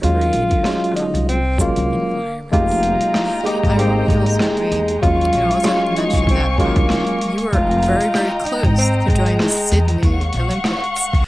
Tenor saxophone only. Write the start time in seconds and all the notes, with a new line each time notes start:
0.04 F4
0.96 D#4
1.28 C4
1.60 A#3
2.52 F4
3.47 D#4
3.78 C4
4.08 G#3
5.02 F4
5.97 D#4
6.30 C4
6.59 A#3
7.54 F4
8.45 D#4
8.78 C4
9.07 G#3